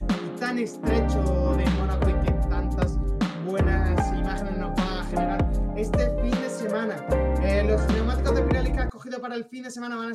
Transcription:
0.00 0.89 F3 medium
0.00 0.88 G#3 medium
0.00 0.86 C4 medium
0.00 0.88 D4 medium
0.00 0.89 F4 medium
0.09 snare loud
0.09 shaker medium
0.37 shaker soft
0.46 closed hi-hat medium
0.46 shaker soft
0.74 shaker soft
0.83 2.25 C2 loud
0.83 1.25 D#3 loud
0.83 1.26 A#3 medium
0.83 1.27 C4 medium
0.83 shaker medium
0.88 1.28 D4 medium
0.88 1.29 G4 loud
1.12 shaker soft
1.26 closed hi-hat medium
1.26 shaker medium
1.46 1.88 D#3 medium
1.46 1.89 A#3 medium
1.46 1.90 C4 medium
1.50 1.90 D4 medium
1.50 1.91 G4 medium
1.50 shaker soft
1.65 snare loud
1.65 shaker medium
1.91 shaker soft
2.00 3.12 D#3 medium
2.00 3.13 A#3 medium
2.00 3.13 C4 medium
2.00 kick medium
2.04 3.14 D4 medium
2.04 3.15 G4 loud
2.04 closed hi-hat medium
2.04 shaker soft
2.26 3.02 A#1 medium
2.26 kick medium
2.26 shaker soft
2.42 shaker medium
2.71 shaker soft
2.82 kick medium
2.82 closed hi-hat medium
2.82 shaker soft
3.07 3.19 G1 medium
3.07 shaker soft
3.21 snare loud
3.21 shaker medium
3.49 shaker soft
3.57 3.95 D#2 medium
3.57 3.89 D#3 medium
3.57 3.90 A#3 medium
3.57 3.90 C4 medium
3.57 kick medium
3.57 closed hi-hat medium
3.57 shaker soft
3.62 3.91 D4 medium
3.62 3.92 F4 medium
3.85 shaker soft
3.95 5.36 D1 loud
3.95 4.78 F3 medium
3.95 4.79 G#3 medium
3.95 4.80 C4 medium
3.95 kick loud
3.95 shaker medium
4.00 4.80 D4 medium
4.00 4.81 G#4 medium
4.00 4.73 G5 loud
4.24 shaker soft
4.38 closed hi-hat medium
4.38 shaker medium
4.76 snare loud
4.76 shaker medium
5.02 shaker soft
5.12 6.24 F3 medium
5.12 6.25 G#3 medium
5.12 6.25 C4 medium
5.16 6.26 D4 medium
5.16 6.27 G#4 medium
5.16 5.39 F5 medium
5.16 closed hi-hat medium
5.16 shaker soft
5.39 6.14 F1 medium
5.39 kick medium
5.54 shaker medium
5.83 shaker soft
5.93 7.07 D5 medium
5.93 kick medium
5.93 closed hi-hat medium
5.93 shaker soft
6.18 6.31 F1 medium
6.18 6.31 C5 medium
6.32 6.56 A#4 medium
6.32 snare loud
6.32 shaker medium
6.59 6.71 C5 medium
6.59 shaker soft
6.69 6.95 D5 medium
6.69 closed hi-hat medium
6.69 shaker soft
6.97 7.33 F5 medium
6.97 shaker soft
7.08 8.48 C2 loud
7.08 7.50 D#3 medium
7.08 7.50 A#3 medium
7.08 7.51 C4 medium
7.08 7.85 C5 loud
7.08 shaker medium
7.13 7.52 D4 medium
7.13 7.53 G4 loud
7.36 shaker soft
7.50 closed hi-hat medium
7.50 shaker medium
7.73 8.13 D#3 medium
7.73 8.14 A#3 medium
7.73 8.15 C4 medium
7.77 8.16 D4 medium
7.77 8.17 F4 medium
7.88 snare loud
7.88 shaker medium
8.14 shaker soft
8.24 8.90 D#3 medium
8.24 8.90 A#3 medium
8.24 8.90 C4 medium
8.24 closed hi-hat medium
8.24 shaker medium
8.29 8.90 D4 medium
8.29 8.37 E4 medium
8.29 8.50 A#4 medium
8.37 8.90 F4 medium
8.51 8.90 A#1 medium
8.51 kick medium
8.65 shaker medium

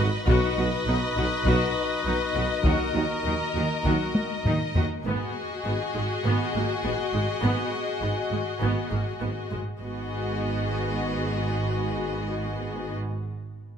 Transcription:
0.00 0.11 G#1 medium
0.00 0.10 D#4 medium
0.00 0.10 F#4 medium
0.00 0.10 B4 medium
0.00 0.23 B4 medium
0.00 0.10 D#5 medium
0.00 0.24 D#5 medium
0.27 0.35 B1 medium
0.27 0.40 B1 medium
0.27 0.36 B2 medium
0.27 0.48 F#3 medium
0.27 4.72 D#4 medium
0.27 0.48 D#4 medium
0.27 4.73 F#4 medium
0.27 0.55 F#4 medium
0.27 2.61 B4 medium
0.27 4.72 D#5 medium
0.27 4.83 D#5 medium
0.27 taiko medium
0.56 0.64 B1 soft
0.56 0.70 B1 soft
0.56 0.66 B2 soft
0.56 0.66 F#4 soft
0.86 0.94 B1 soft
0.86 0.99 B1 soft
0.86 0.96 B2 soft
0.86 0.96 D#4 soft
1.16 1.24 B1 soft
1.16 1.29 B1 soft
1.16 1.25 B2 soft
1.16 1.25 F#4 soft
1.44 1.52 B1 medium
1.44 1.58 B1 medium
1.44 1.55 B2 medium
1.44 1.65 F#3 soft
1.44 1.65 D#4 soft
1.44 1.74 F#4 medium
1.44 taiko medium
2.05 2.13 B1 soft
2.05 2.17 B1 soft
2.05 2.14 B2 soft
2.05 2.14 D#4 soft
2.34 2.42 B1 soft
2.34 2.47 B1 soft
2.34 2.43 B2 soft
2.34 2.43 F#4 soft
2.62 2.71 D#2 medium
2.62 2.76 D#2 medium
2.62 2.73 D#3 medium
2.62 2.84 F#3 soft
2.62 2.84 D#4 soft
2.62 2.93 F#4 medium
2.62 4.75 A#4 medium
2.62 4.86 A#4 soft
2.62 taiko medium
2.94 3.02 D#2 soft
2.94 3.06 D#2 soft
2.94 3.03 D#3 soft
2.94 3.03 F#4 soft
3.24 3.32 D#2 soft
3.24 3.37 D#2 soft
3.24 3.34 D#3 soft
3.24 3.35 D#4 soft
3.54 3.62 D#2 soft
3.54 3.67 D#2 soft
3.54 3.64 D#3 soft
3.54 3.64 F#4 soft
3.84 3.92 D#2 soft
3.84 3.97 D#2 soft
3.84 3.94 D#3 soft
3.84 4.07 F#3 soft
3.84 4.07 D#4 soft
3.84 4.13 F#4 soft
3.84 taiko medium
4.15 taiko high medium
4.45 4.53 D#2 soft
4.45 4.58 D#2 soft
4.45 4.54 D#3 soft
4.45 4.54 D#4 soft
4.45 taiko low-mid medium
4.75 4.84 D#2 soft
4.75 4.88 D#2 soft
4.75 4.83 D#3 soft
4.75 4.84 F#4 soft
4.75 taiko low medium
5.04 5.13 G#1 soft
5.04 5.13 G#2 soft
5.04 5.34 B3 soft
5.04 9.57 F#4 soft
5.04 9.56 G#4 soft
5.04 9.56 D#5 soft
5.65 5.73 G#1 soft
5.65 5.73 G#2 soft
5.65 5.74 B3 soft
5.94 6.04 G#1 soft
5.94 6.02 G#2 soft
5.94 6.03 G#3 soft
6.25 6.33 G#1 soft
6.25 6.33 G#2 soft
6.25 6.52 B3 soft
6.54 6.62 G#1 soft
6.54 6.63 G#2 soft
6.54 6.62 A#3 soft
6.84 6.92 G#1 soft
6.84 6.92 G#2 soft
6.84 6.92 B3 soft
7.13 7.21 G#1 soft
7.13 7.21 G#2 soft
7.13 7.22 G#3 soft
7.41 7.51 G#1 medium
7.41 7.50 G#2 medium
7.41 7.69 B3 medium
8.01 8.10 G#1 soft
8.01 8.10 G#2 soft
8.01 8.09 B3 soft
8.31 8.40 G#1 soft
8.31 8.40 G#2 soft
8.31 8.39 G#3 soft
8.61 8.70 G#1 soft
8.61 8.69 G#2 medium
8.61 8.89 B3 soft
8.91 9.00 G#1 soft
8.91 8.99 G#2 soft
8.91 8.99 A#3 soft
9.20 9.30 G#1 soft
9.20 9.29 G#2 soft
9.20 9.28 B3 soft
9.51 9.60 G#1 soft
9.51 9.59 G#2 soft
9.51 9.59 G#3 soft
9.79 12.95 G#1 soft
9.79 12.95 G#2 soft
9.79 12.94 B3 soft
9.79 12.94 F#4 soft
9.79 12.95 G#4 soft
9.79 12.94 D#5 soft

